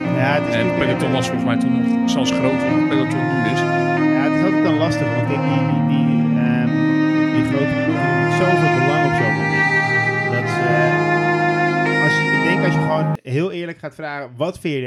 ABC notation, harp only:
X:1
M:6/8
L:1/16
Q:3/8=46
K:Eb
V:1 name="Harp"
[B,,,F,CDF] F,, B, C F C F C B, F,, B, F,, | E,, B,, B, C E C E C B, B,, B, B,, | E,, B,, G, C D C D C G, B,, G, B,, | E,, B,, A, B, _D B, D B, A, B,, A, B,, |
A,,, E,, A, B, C B, C B, A, E,, A, E,, |]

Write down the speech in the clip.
Ja, het is En peloton hele- was volgens mij toen nog zelfs groter dan het peloton nu is. Ja, het is altijd dan lastiger. Want kijk, die, die, die, ehm, die grote ploegen die hebben natuurlijk zoveel belang op zo'n moment. Dat ze. Ja, als je, ik denk als je gewoon heel eerlijk gaat vragen: wat vind je